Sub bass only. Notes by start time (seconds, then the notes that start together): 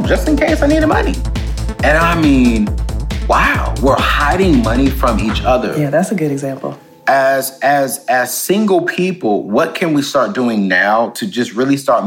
0.15 A1
0.26 A1
0.59 A1
0.70 A1
1.03 A1
1.14 A1
1.25 A1
1.47 A1
1.58 A1
1.90 A1
2.01 A1
2.34 A1
2.45 A1
2.78 A1
2.89 A1
3.00 A1
3.22 A1
3.33 A1
3.66 A1
3.76 A1
4.10 A1
4.20 A1
4.53 A1
4.64 A1
4.75 A1
4.97 A1
5.08 A1
5.30 G#1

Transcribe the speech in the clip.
Just in case I needed money. And I mean, wow, we're hiding money from each other. Yeah, that's a good example. as as as single people what can we start doing now to just really start